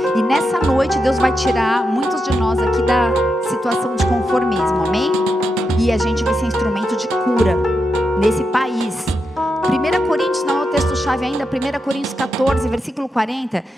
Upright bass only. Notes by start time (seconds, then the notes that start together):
0.62 D2
2.30 D2
4.00 D2
5.69 D2
7.40 D2
9.07 D2
10.77 D2
12.48 D2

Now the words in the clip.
E nessa noite Deus vai tirar muitos de nós aqui da situação de conformismo, amém? E a gente vai ser instrumento de cura nesse país. 1 Coríntios não é o texto-chave ainda, 1 Coríntios 14, versículo 40.